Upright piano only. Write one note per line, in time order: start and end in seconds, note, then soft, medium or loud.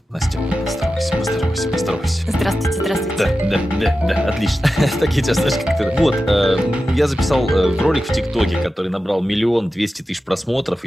0.36 0.42 C4 medium
0.36 0.42 E4 medium
0.36 0.42 A4 medium
0.51 0.73 C4 medium
0.51 0.73 E4 medium
0.51 0.73 A4 medium
1.12 1.18 C4 medium
1.12 1.18 E4 medium
1.12 1.18 A4 medium
1.28 1.38 C4 medium
1.28 1.39 E4 medium
1.28 1.39 A4 medium
1.58 1.63 C4 medium
1.58 1.63 E4 medium
1.58 1.64 A4 medium
1.72 1.94 C4 medium
1.72 1.94 E4 medium
1.72 1.95 A4 medium
2.33 2.39 C4 medium
2.33 2.39 E4 medium
2.33 2.39 A4 medium
2.49 2.60 C4 medium
2.49 2.60 E4 medium
2.49 2.60 A4 medium
2.79 2.85 D4 medium
2.79 2.85 F4 medium
2.79 2.85 A4 medium
2.95 3.16 D4 medium
2.95 3.16 F4 medium
2.95 3.16 A4 medium
3.55 3.61 D4 medium
3.55 3.61 F4 medium
3.55 3.61 A4 medium
3.71 3.81 D4 medium
3.71 3.82 F4 soft
3.71 3.82 A4 medium
4.01 4.06 D4 medium
4.01 4.07 F4 medium
4.01 4.07 B4 medium
4.17 4.38 D4 medium
4.17 4.38 F4 medium
4.17 4.38 A4 medium
4.77 4.82 D4 medium
4.77 4.82 F4 medium
4.77 4.82 A4 medium
4.92 5.02 D4 medium
4.92 5.03 F4 medium
4.92 5.03 A4 medium
5.22 5.27 C4 medium
5.22 5.28 E4 medium
5.22 5.28 A4 medium
5.37 5.58 C4 medium
5.37 5.58 E4 medium
5.37 5.58 A4 medium
5.97 6.03 C4 medium
5.97 6.03 E4 medium
5.97 6.03 A4 medium
6.12 6.23 C4 medium
6.12 6.23 E4 soft
6.12 6.23 A4 medium
6.42 6.48 C4 medium
6.42 6.48 E4 medium
6.42 6.48 A4 medium
6.57 6.79 C4 medium
6.57 6.79 E4 medium
6.57 6.79 A4 medium
7.18 7.24 C4 medium
7.18 7.24 E4 medium
7.18 7.24 A4 medium
7.33 7.44 C4 medium
7.33 7.44 E4 medium
7.33 7.45 A4 medium
7.64 7.69 D4 medium
7.64 7.70 F4 medium
7.64 7.70 A4 medium
7.78 8.00 D4 medium
7.78 8.00 F4 medium
7.78 8.00 A4 medium
8.40 8.45 D4 medium
8.40 8.45 F4 medium
8.40 8.45 A4 medium
8.54 8.65 D4 soft
8.54 8.65 F4 soft
8.54 8.65 A4 medium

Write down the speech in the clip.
Настя, поздоровайся, поздоровайся, поздоровайся. Здравствуйте, здравствуйте. Да, да, да, да, отлично. Так я тебя, знаешь, как то Вот, э, я записал э, ролик в ТикТоке, который набрал миллион двести тысяч просмотров.